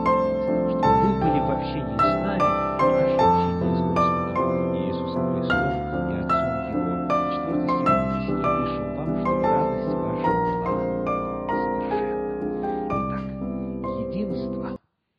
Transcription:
0.00 0.85 C2 soft
0.00 0.48 F3 soft
0.00 0.48 A3 soft
0.00 0.47 C4 soft
0.00 0.48 D4 soft
0.00 0.84 A4 medium
0.00 0.07 C5 medium
0.00 0.87 D5 medium
0.00 0.83 A5 medium
0.00 0.06 C6 medium
0.00 0.87 D6 medium
0.06 0.80 C5 medium
0.06 0.83 C6 medium
0.47 0.81 F3 soft
0.47 0.81 A3 soft
0.47 0.81 C4 soft
0.47 0.82 D4 soft
0.83 1.22 C2 medium
0.83 1.20 A4 medium
0.83 1.22 A5 medium
1.21 1.97 E3 soft
1.21 1.97 G3 soft
1.21 1.98 C4 soft
1.21 1.98 D4 soft
1.21 1.96 G4 medium
1.21 2.00 G5 medium
1.99 2.76 E3 soft
1.99 2.76 G3 soft
1.99 2.76 C4 soft
1.99 2.37 E5 medium
1.99 2.39 E6 loud
2.03 2.76 D4 soft
2.40 2.77 D5 medium
2.40 2.79 D6 loud
2.79 3.16 E3 soft
2.79 3.16 G3 soft
2.79 3.16 C4 soft
2.79 3.16 D4 soft
2.79 3.17 C5 medium
2.79 3.19 C6 medium
3.19 3.58 F2 medium
3.19 3.93 A4 medium
3.19 3.96 A5 loud
3.60 4.32 C3 soft
3.60 4.33 F3 soft
3.60 4.33 B3 soft
3.60 4.33 E4 soft
3.96 4.33 D5 medium
3.96 4.35 D6 loud
4.36 5.11 C3 soft
4.36 5.11 F3 soft
4.36 5.11 B3 soft
4.36 5.11 E4 soft
4.36 5.10 C5 medium
4.36 5.14 C6 medium
5.15 5.49 C3 soft
5.15 5.49 F3 soft
5.15 5.50 B3 soft
5.15 5.50 E4 soft
5.50 5.90 D2 medium
5.50 6.27 F5 medium
5.50 6.30 F6 loud
5.93 6.67 D3 soft
5.93 6.67 F3 soft
5.93 6.68 C4 soft
5.93 6.68 D4 soft
6.29 7.06 E5 medium
6.29 7.09 E6 medium
6.72 7.45 D3 soft
6.72 7.46 F3 soft
6.72 7.46 C4 soft
6.72 7.46 D4 soft
7.10 7.64 D5 medium
7.10 7.68 D6 medium
7.51 7.85 D3 soft
7.51 7.85 F3 soft
7.51 7.85 C4 soft
7.51 7.85 D4 soft
7.69 7.87 C5 medium
7.69 7.88 C6 medium
7.86 8.26 C2 soft
7.86 8.42 E5 medium
7.86 8.46 E6 medium
8.27 9.02 E3 soft
8.27 9.02 G3 soft
8.27 9.03 B3 soft
8.27 9.03 D4 soft
8.44 9.21 D5 medium
8.44 9.24 D6 medium
9.07 9.82 E3 soft
9.07 9.82 G3 soft
9.07 9.82 B3 soft
9.07 9.82 D4 soft
9.25 9.44 C5 medium
9.25 9.45 C6 medium
9.44 10.21 A4 medium
9.44 10.25 A5 medium
9.86 10.22 E3 soft
9.86 10.22 G3 soft
9.86 10.22 B3 soft
9.86 10.23 D4 soft
10.24 10.66 A#1 soft
10.24 10.64 A#4 medium
10.24 10.66 A#5 medium
10.66 11.48 D3 soft
10.66 11.48 G#3 soft
10.66 11.48 C4 soft
10.66 11.48 F4 soft
10.66 11.06 C5 medium
10.66 11.09 C6 medium
11.07 11.48 D5 medium
11.07 11.50 D6 medium
11.49 12.37 D3 soft
11.49 12.37 G#3 soft
11.49 12.37 C4 soft
11.49 12.37 F4 soft
11.49 11.91 A#4 soft
11.49 11.93 A#5 medium
11.91 12.61 G#4 soft
11.91 12.64 G#5 medium
12.40 12.86 D3 soft
12.40 12.87 G#3 soft
12.40 12.87 C4 soft
12.40 12.87 F4 soft
12.63 12.88 G4 soft
12.63 12.89 G5 medium
12.90 13.38 C2 soft
12.90 13.81 D5 soft
12.90 13.84 D6 medium
13.41 14.26 C3 soft
13.41 14.26 G3 soft
13.41 14.26 B3 soft
13.41 14.26 E4 soft
13.84 14.76 C5 soft
13.84 14.76 C6 soft
14.30 14.76 C3 soft
14.30 14.76 G3 soft
14.30 14.76 B3 soft
14.30 14.76 E4 soft

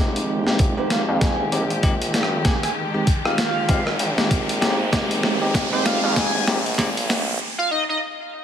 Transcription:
0.00 0.58 F1 medium
0.00 7.36 D#3 medium
0.00 0.42 G#3 medium
0.00 7.36 G#3 medium
0.00 0.42 C4 medium
0.00 0.42 D#4 medium
0.00 0.42 G4 medium
0.00 7.36 G4 medium
0.00 riser medium
0.16 closed hi-hat medium
0.47 0.73 G#3 medium
0.47 0.73 C4 medium
0.47 0.73 D#4 medium
0.47 0.73 G4 medium
0.47 snare soft
0.59 1.06 F1 medium
0.59 kick medium
0.59 closed hi-hat medium
0.77 1.49 G#3 medium
0.77 1.49 C4 medium
0.77 1.49 D#4 medium
0.77 1.49 G4 medium
0.77 0.88 C5 medium
0.90 1.02 F5 medium
0.90 snare soft
0.90 closed hi-hat medium
1.09 1.37 F2 medium
1.09 1.17 F5 medium
1.21 1.49 G#5 medium
1.21 kick medium
1.21 snare soft
1.21 closed hi-hat medium
1.40 1.50 F1 medium
1.52 2.43 A#1 medium
1.52 1.62 G#3 medium
1.52 1.62 C4 medium
1.52 1.62 D#4 medium
1.52 1.62 G4 medium
1.52 closed hi-hat medium
1.70 closed hi-hat soft
1.83 1.94 G#3 medium
1.83 1.93 C4 medium
1.83 1.93 D#4 medium
1.83 1.93 G4 loud
1.83 kick medium
1.83 closed hi-hat medium
2.02 closed hi-hat medium
2.14 snare medium
2.14 closed hi-hat medium
2.23 cross-stick soft
2.45 2.55 G#3 medium
2.45 2.55 C4 medium
2.45 2.55 D#4 medium
2.45 2.55 G4 medium
2.45 2.57 G#5 medium
2.45 kick medium
2.45 snare medium
2.45 closed hi-hat medium
2.63 2.72 G#5 medium
2.63 cross-stick soft
2.63 closed hi-hat medium
2.94 3.05 G#3 medium
2.94 3.06 C4 medium
2.94 3.06 D#4 medium
2.94 3.06 G4 medium
3.07 kick loud
3.07 closed hi-hat medium
3.25 3.37 G#3 medium
3.25 3.36 C4 medium
3.25 3.36 D#4 medium
3.25 3.36 G4 medium
3.25 3.35 F5 medium
3.25 cross-stick medium
3.38 3.87 F5 medium
3.38 snare medium
3.38 closed hi-hat medium
3.69 3.98 G#1 medium
3.69 3.79 G#3 medium
3.69 3.79 C4 medium
3.69 3.79 D#4 medium
3.69 3.79 G4 medium
3.69 kick medium
3.69 closed hi-hat medium
3.87 cross-stick soft
3.99 4.64 A#1 medium
3.99 closed hi-hat medium
4.18 4.59 G#3 medium
4.18 4.58 C4 medium
4.18 4.59 D#4 medium
4.18 4.58 G4 medium
4.18 snare medium
4.18 closed hi-hat soft
4.31 kick loud
4.31 closed hi-hat medium
4.49 closed hi-hat medium
4.61 4.91 A1 medium
4.61 4.78 G#3 medium
4.61 4.78 C4 medium
4.61 4.78 D#4 medium
4.61 4.78 G4 medium
4.61 snare medium
4.61 closed hi-hat medium
4.92 5.52 F1 medium
4.92 5.37 G#3 medium
4.92 5.37 C4 medium
4.92 5.37 D#4 medium
4.92 5.37 G4 medium
4.92 kick loud
4.92 snare medium
4.92 closed hi-hat medium
5.11 closed hi-hat medium
5.23 snare medium
5.42 5.68 G#3 medium
5.42 5.68 C4 medium
5.42 5.68 D#4 medium
5.42 5.68 G4 medium
5.54 6.01 F1 medium
5.54 kick loud
5.54 snare medium
5.54 closed hi-hat medium
5.72 6.44 G#3 medium
5.72 6.44 C4 medium
5.72 6.44 D#4 medium
5.72 6.44 G4 medium
5.72 5.83 C5 medium
5.85 5.97 F5 medium
5.85 snare medium
5.85 closed hi-hat medium
6.04 6.32 F2 medium
6.04 6.12 F5 medium
6.16 6.44 G#5 medium
6.16 kick medium
6.16 snare medium
6.16 closed hi-hat medium
6.35 6.45 F1 medium
6.47 7.38 A#1 loud
6.47 6.57 G#3 medium
6.47 6.57 C4 medium
6.47 6.57 D#4 medium
6.47 6.57 G4 medium
6.47 snare medium
6.47 closed hi-hat medium
6.66 closed hi-hat soft
6.74 6.88 G#3 loud
6.74 6.88 D#4 medium
6.74 6.88 G4 loud
6.74 kick loud
6.74 closed hi-hat soft
6.78 6.88 C4 medium
6.78 snare medium
6.78 closed hi-hat medium
6.97 closed hi-hat medium
7.10 snare medium
7.10 closed hi-hat medium
7.58 7.68 F5 loud
7.71 7.83 D#5 medium
7.89 7.97 D#5 medium

